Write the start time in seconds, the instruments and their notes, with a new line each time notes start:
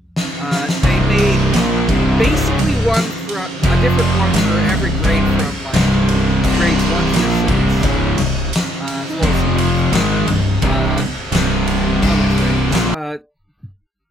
0.16 snare
0.51 snare
0.69 snare
0.83 fingered electric bass C1, distorted electric guitar C2 G2 C3, kick, ride
1.18 ride
1.53 fingered electric bass A#1, distorted electric guitar A#2 F3 A#3, snare, ride
1.88 fingered electric bass C1, distorted electric guitar C2 G2 C3, kick, ride
2.23 fingered electric bass C#1, distorted electric guitar C#2 G#2 C#3, kick, ride
2.59 fingered electric bass C1, distorted electric guitar C2 G2, ride
2.94 snare, ride
3.29 ride
3.63 fingered electric bass F1, distorted electric guitar F2 C3 F3, kick, ride
3.99 ride
4.33 fingered electric bass G#1, distorted electric guitar G#2 D#3 G#3, snare, ride
4.68 fingered electric bass C1, distorted electric guitar C2 G2, ride
5.04 fingered electric bass C1, distorted electric guitar C2 G2 C3, kick, ride
5.39 ride
5.74 fingered electric bass C1, distorted electric guitar C2 G2 C3, snare, ride
6.09 ride
6.44 fingered electric bass C1, distorted electric guitar C2 G2 C3, kick, crash
6.79 ride
7.13 fingered electric bass A#1, distorted electric guitar A#2 F3 A#3, snare, ride
7.48 fingered electric bass C1, distorted electric guitar C2 G2 C3, kick, ride
7.83 fingered electric bass C#1, distorted electric guitar C#2 G#2 C#3, kick, ride
8.18 fingered electric bass C1, distorted electric guitar C2 G2, ride
8.53 snare, ride
8.88 ride
9.22 fingered electric bass F1, distorted electric guitar F2 C3 F3, kick, ride
9.58 ride
9.92 fingered electric bass G#1, distorted electric guitar G#2 D#3 G#3, snare, ride
10.28 fingered electric bass C1, distorted electric guitar C2 G2, ride
10.62 fingered electric bass C1, distorted electric guitar C2 G2 C3, kick, ride
10.98 ride
11.32 fingered electric bass C1, distorted electric guitar C2 G2 C3, snare, ride
11.68 ride
12.02 fingered electric bass C1, distorted electric guitar C2 G2 C3, kick, crash
12.38 ride
12.71 fingered electric bass A#1, distorted electric guitar A#2 F3 A#3, snare, ride